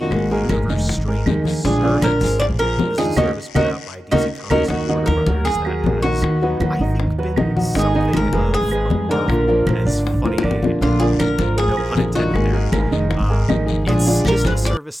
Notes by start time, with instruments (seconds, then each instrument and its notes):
Already playing: grand piano D#3 D#4 D#5, steel-string acoustic guitar A#3 D4 F4, cuban tres F#4
0.10 upright bass G#1, steel-string acoustic guitar G#3 A#3 D#4 G#4, high bongo, high conga, long guiro, claves
0.30 grand piano G#3 G#4 A#4, steel-string acoustic guitar A#3 D#4 G#4, high bongo, high conga
0.49 upright bass G#1, steel-string acoustic guitar G#3 A#3 D#4 G#4, grand piano G#3 G#4 A#4, high bongo, high conga, short guiro, claves
0.68 upright bass F1, grand piano D#3 D#4 D#5, high bongo, high conga, short guiro
0.88 muted steel-string acoustic guitar stroke, high bongo, high conga, long guiro
0.96 upright bass G#1
1.07 grand piano G#3 G#4 A#4, high bongo, high conga
1.26 upright bass D#2, grand piano D#3 D#4 D#5, steel-string acoustic guitar G#3 A#3 D#4 G#4, high bongo, low bongo, high conga, short guiro, claves
1.45 steel-string acoustic guitar A#3 D#4 G#4, high conga, short guiro
1.64 upright bass A#1, grand piano D3 D4 D5, steel-string acoustic guitar F3 G#3 D4 F4, cuban tres G#4, high bongo, high conga, long guiro
1.83 grand piano D3 D4 D5, steel-string acoustic guitar G#3 D4 F4, high bongo, high conga
2.02 upright bass A#1, steel-string acoustic guitar F3 G#3 D4 F4, cuban tres A#4, high bongo, high conga, short guiro, claves
2.21 upright bass G#1, grand piano F3 F4 G#4, high bongo, high conga, short guiro
2.40 cuban tres D5, muted steel-string acoustic guitar stroke, high bongo, high conga, long guiro
2.50 upright bass A#1
2.59 grand piano F3 F4 G#4, cuban tres A#4, high bongo, high conga, claves
2.78 upright bass F2, steel-string acoustic guitar F3 G#3 D4 F4, high bongo, low bongo, high conga, short guiro
2.97 grand piano D#3 D#4 D#5, steel-string acoustic guitar G#3 D4 F4, cuban tres G#4, short guiro
3.16 upright bass D#2, steel-string acoustic guitar A#3 C#4 D#4, grand piano C#4 D#4 F#4, cuban tres D#4 F#4 A#4, low bongo, low conga, long guiro, claves
3.54 upright bass D#2, steel-string acoustic guitar A#3 C#4 D#4, grand piano C#4 D#4 F#4, cuban tres D#4 F#4 A#4, low bongo, low conga, long guiro, claves
4.11 upright bass D#2, steel-string acoustic guitar A#3 C#4 D#4, grand piano C#4 D#4 F#4, cuban tres D#4 F#4 A#4, low bongo, low conga, long guiro, claves
4.50 upright bass D#2, steel-string acoustic guitar A#3 C#4 D#4, grand piano C#4 D#4 F#4, cuban tres D#4 F#4 A#4, low bongo, low conga, long guiro, claves
4.68 upright bass D#2, steel-string acoustic guitar D#3 A#3 D#4 F#4, grand piano D#3 D#4 D#5, cuban tres F#4, high bongo, high conga
4.88 grand piano D#3 D#4 D#5, steel-string acoustic guitar A#3 D#4 F#4, high bongo, high conga
5.06 upright bass D#2, steel-string acoustic guitar D#3 A#3, cuban tres A#4, high bongo, high conga, claves
5.26 upright bass D2, grand piano F#3 F#4 A#4, high bongo, high conga
5.45 cuban tres G#4, muted steel-string acoustic guitar stroke, high bongo, high conga
5.55 upright bass D#2
5.65 grand piano F#3 F#4 A#4, high bongo, high conga, claves
5.84 upright bass A#1, steel-string acoustic guitar D#3 A#3 D#4 F#4, high bongo, low bongo, high conga
6.02 grand piano D#3 D#4 D#5, steel-string acoustic guitar A#3 D#4 F#4, cuban tres F#4
6.22 upright bass D#2, steel-string acoustic guitar D#3 B3 D#4 F#4, high bongo, high conga, claves
6.42 grand piano F#3 F#4 B4, steel-string acoustic guitar B3 D#4 F#4, high bongo, high conga
6.60 upright bass D#2, steel-string acoustic guitar D#3 B3 D#4 F#4, grand piano F#3 F#4 B4, high bongo, high conga, claves
6.79 upright bass G#1, grand piano D#3 D#4 D#5, high bongo, high conga
6.99 muted steel-string acoustic guitar stroke, high bongo, high conga
7.07 upright bass D#2
7.18 grand piano F#3 F#4 B4, high bongo, high conga
7.36 upright bass A#1, steel-string acoustic guitar D#3 B3 D#4 F#4, grand piano D#3 D#4 D#5, high bongo, low bongo, high conga, claves
7.56 steel-string acoustic guitar B3 D#4 F#4, high conga
7.75 upright bass G#1, steel-string acoustic guitar D#3 G#3 B3 D#4 G#4, grand piano D#3 D#4 D#5, high bongo, high conga
7.79 cuban tres G#4
7.94 grand piano D#3 D#4 D#5, steel-string acoustic guitar G#3 B3 D#4 G#4, high bongo, high conga
8.13 upright bass G#1, steel-string acoustic guitar G#3 B3 G#4, cuban tres A#4, high bongo, high conga, claves
8.32 upright bass F1, grand piano G#3 G#4 B4, high bongo, high conga
8.53 cuban tres G#4, muted steel-string acoustic guitar stroke, high bongo, high conga
8.61 upright bass G#1
8.71 grand piano G#3 G#4 B4, high bongo, high conga, claves
8.90 upright bass F2, steel-string acoustic guitar G#3 B3 D#4 G#4, high bongo, low bongo, high conga
9.09 grand piano D3 D4 D5, steel-string acoustic guitar G#3 B3 D#4 G#4, cuban tres A#4
9.28 upright bass A#1, steel-string acoustic guitar D3 A#3 D4 F4, high bongo, high conga, claves
9.47 grand piano F3 F4 A#4, steel-string acoustic guitar A#3 D4 F4, high bongo, high conga
9.66 upright bass A#1, steel-string acoustic guitar D3 A#3 D4 F4, grand piano F3 F4 A#4, high bongo, high conga, claves
9.85 upright bass G#1, grand piano D3 D4 D5, high bongo, high conga
10.05 muted steel-string acoustic guitar stroke, high bongo, high conga
10.14 upright bass A#1
10.24 upright bass F1, grand piano F3 F4 A#4, high bongo, high conga
10.38 high bongo
10.43 upright bass G#1, steel-string acoustic guitar D3 A#3 D4 F4, grand piano D3 D4 D5, high conga, claves
10.51 low bongo
10.62 upright bass A#1, steel-string acoustic guitar A#3 D4 F4, low bongo, high conga
10.81 upright bass A#1, steel-string acoustic guitar D3 A#3 D4 F4, grand piano D3 D4 D5, cuban tres F4, high bongo, high conga, long guiro
10.99 grand piano D3 D4 D5, steel-string acoustic guitar A#3 D4 F4, cuban tres G#4, high bongo, high conga
11.19 upright bass A#1, steel-string acoustic guitar D3 A#3 D4 F4, cuban tres A#4, high bongo, high conga, short guiro, claves
11.39 upright bass G#1, grand piano F3 F4 A#4, high conga, short guiro
11.57 cuban tres G#4, muted steel-string acoustic guitar stroke, high bongo, high conga, long guiro
11.68 upright bass A#1
11.77 grand piano F3 F4 A#4, high bongo, high conga, claves
11.95 upright bass A#1, steel-string acoustic guitar D3 A#3 D4 F4, high bongo, low bongo, high conga, short guiro
12.15 grand piano D#3 D#4 D#5, steel-string acoustic guitar A#3 D4 F4, cuban tres F#4, high conga, short guiro
12.33 upright bass G#1, steel-string acoustic guitar G#3 A#3 D#4 G#4, high bongo, high conga, long guiro, claves
12.53 grand piano G#3 G#4 A#4, steel-string acoustic guitar A#3 D#4 G#4, high bongo, high conga
12.72 upright bass G#1, steel-string acoustic guitar G#3 A#3 D#4 G#4, grand piano G#3 G#4 A#4, high bongo, high conga, short guiro, claves
12.91 upright bass F1, grand piano D#3 D#4 D#5, high bongo, high conga, short guiro
13.10 muted steel-string acoustic guitar stroke, high bongo, high conga, long guiro
13.20 upright bass G#1
13.30 grand piano G#3 G#4 A#4, high bongo, high conga
13.48 upright bass G#1, grand piano D#3 D#4 D#5, steel-string acoustic guitar G#3 A#3 D#4 G#4, high bongo, low bongo, high conga, short guiro, claves
13.66 steel-string acoustic guitar A#3 D#4 G#4, high conga, short guiro
13.86 upright bass A#1, grand piano D3 D4 D5, steel-string acoustic guitar F3 G#3 D4 F4, cuban tres G#4, high bongo, high conga, long guiro
14.06 grand piano D3 D4 D5, steel-string acoustic guitar G#3 D4 F4, high bongo, high conga
14.25 upright bass A#1, steel-string acoustic guitar F3 G#3 D4 F4, cuban tres A#4, high bongo, high conga, short guiro, claves
14.44 upright bass G#1, grand piano F3 F4 G#4, cuban tres B4, high bongo, high conga, short guiro
14.63 cuban tres D5, muted steel-string acoustic guitar stroke, high bongo, high conga, long guiro
14.73 upright bass A#1